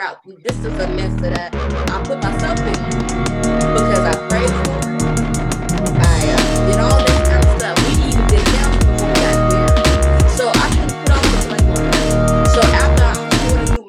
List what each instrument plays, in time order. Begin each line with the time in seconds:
0.49 wobble bass D#1, synth drone D#3 A#3 F#4 F5, kick, closed hi-hat
0.66 closed hi-hat
0.83 closed hi-hat
1.01 closed hi-hat
1.18 closed hi-hat
1.35 kick, closed hi-hat
1.53 wobble bass C#2, closed hi-hat
1.70 closed hi-hat
1.88 wobble bass A#1, kick, closed hi-hat
2.05 closed hi-hat
2.22 wobble bass D#1, closed hi-hat
2.40 closed hi-hat
2.57 wobble bass F#1, closed hi-hat
2.74 kick, closed hi-hat
2.91 wobble bass F1, closed hi-hat
3.00 kick
3.09 closed hi-hat
3.26 wobble bass D#1, synth pluck D#3, brass ensemble A#3 F#4 D#5, kick, closed hi-hat
3.44 synth pluck A#3, closed hi-hat
3.61 synth pluck D#3, closed hi-hat
3.78 synth pluck A#3, closed hi-hat
3.96 closed hi-hat
4.13 kick, closed hi-hat
4.30 wobble bass C#2, synth pluck F#3, closed hi-hat
4.47 synth pluck F#3, closed hi-hat
4.65 wobble bass A#1, synth pluck D#3, kick, closed hi-hat
4.82 synth pluck A#3, kick, closed hi-hat
4.99 wobble bass D#1, synth pluck D#3, closed hi-hat
5.17 synth pluck A#3, closed hi-hat
5.34 wobble bass D#1, closed hi-hat
5.52 kick, closed hi-hat
5.69 wobble bass F1, synth pluck F3, closed hi-hat
5.78 brass ensemble A#3 F#4 D#5, kick, high tom
5.86 synth pluck D#3, closed hi-hat, mid tom
5.95 mid tom
6.04 wobble bass D#1, synth drone D#3 A#3 F#4 F5, brass ensemble A#3 F#4 D#5, kick, closed hi-hat, crash
6.21 closed hi-hat
6.38 snare, closed hi-hat
6.56 closed hi-hat
6.73 closed hi-hat
6.90 kick, closed hi-hat
6.99 snare
7.08 fm bass C#2, snare, closed hi-hat
7.16 kick, snare
7.25 closed hi-hat
7.42 wobble bass A#1, brass ensemble A#3 F#4 D#5, kick, closed hi-hat
7.60 closed hi-hat
7.77 wobble bass D#1, snare, closed hi-hat
7.94 kick, closed hi-hat
8.12 fm bass F#1, closed hi-hat
8.29 kick, closed hi-hat
8.38 snare
8.46 fm bass F1, snare, closed hi-hat
8.64 closed hi-hat
8.73 snare
8.81 wobble bass D#1, brass ensemble A#3 F#4 D#5, kick, closed hi-hat
8.99 closed hi-hat
9.16 snare, closed hi-hat
9.33 closed hi-hat
9.51 closed hi-hat
9.68 kick, closed hi-hat
9.77 snare
9.85 fm bass C#2, snare, closed hi-hat
9.94 kick, snare
10.03 closed hi-hat
10.20 wobble bass A#1, brass ensemble A#3 F#4 D#5, kick, closed hi-hat
10.37 closed hi-hat
10.55 wobble bass D#1, snare, closed hi-hat
10.72 kick, snare, closed hi-hat
10.89 closed hi-hat
11.07 wobble bass D#2, kick, closed hi-hat
11.15 snare
11.24 fm bass D#1, snare, closed hi-hat
11.33 brass ensemble A#3 F#4 D#5
11.41 closed hi-hat
11.50 snare
11.59 wobble bass D#1, brass ensemble A#3 F#4 D#5, synth drone A#4, kick, closed hi-hat
11.76 closed hi-hat
11.93 snare, closed hi-hat
12.11 closed hi-hat
12.28 closed hi-hat
12.45 kick, closed hi-hat
12.54 snare
12.63 fm bass C#2, snare, closed hi-hat
12.71 kick, snare
12.80 closed hi-hat
12.97 wobble bass A#1, brass ensemble A#3 F#4 D#5, kick, closed hi-hat
13.15 closed hi-hat
13.32 wobble bass D#1, snare, closed hi-hat
13.49 kick, closed hi-hat
13.67 fm bass F#1, closed hi-hat